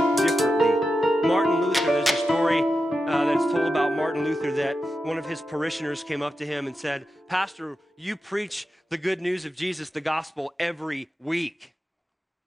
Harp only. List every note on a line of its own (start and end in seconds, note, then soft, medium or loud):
0.00 2.34 D4 medium
0.00 1.29 F4 medium
0.00 0.38 A4 medium
0.00 0.46 C5 medium
0.18 2.53 G4 medium
0.39 0.66 A4 medium
0.60 0.88 A#4 medium
0.82 1.09 A4 medium
1.03 1.75 A#4 medium
1.23 1.50 E4 medium
1.44 2.35 F4 medium
1.76 3.88 A#4 medium
1.87 3.72 D5 medium
2.29 2.50 E4 loud
2.50 3.12 E4 medium
2.91 4.61 D4 medium
3.13 3.40 E4 medium
3.34 4.88 F4 medium
3.55 3.76 G4 medium
3.77 4.19 G4 medium
3.98 4.40 A4 medium
4.19 6.55 G4 medium
4.40 5.14 A4 medium
4.61 6.30 D4 medium
4.82 5.67 E4 medium
5.14 7.14 A4 medium
5.24 7.22 C5 medium
5.67 5.88 E4 loud
5.88 6.51 E4 medium
6.30 9.10 D4 medium
6.51 6.78 E4 medium
6.72 8.05 F4 medium
6.94 9.29 G4 medium
7.15 7.42 A4 medium
7.36 7.64 A#4 medium
7.58 7.85 A4 medium
7.79 8.51 A#4 medium
7.99 8.26 E4 medium
8.20 10.73 F4 medium
8.52 10.64 A#4 medium
8.63 10.48 D5 medium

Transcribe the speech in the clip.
differently. Martin Luther, there's a story uh, that's told about Martin Luther that one of his parishioners came up to him and said, Pastor, you preach the good news of Jesus, the gospel, every week.